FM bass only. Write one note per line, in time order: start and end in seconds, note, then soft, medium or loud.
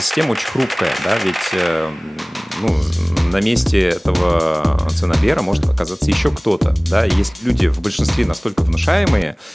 2.68 3.14 E2 loud
3.17 3.29 D2 medium
3.56 3.65 B1 loud
4.05 4.25 D2 loud
4.30 4.38 D2 medium
4.65 5.11 E2 loud
5.14 5.26 D2 medium
5.53 5.61 D2 loud
6.02 6.22 D2 loud
6.27 6.35 D2 medium
6.61 7.08 E2 loud
7.11 7.23 D2 medium
7.50 7.58 B1 loud
7.99 8.19 D2 loud
8.23 8.32 D2 medium
8.58 9.05 E2 loud
9.07 9.19 D2 medium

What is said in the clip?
система очень хрупкая, да, ведь а, ну, на месте этого ценобера может оказаться еще кто-то, да, если люди в большинстве настолько внушаемые,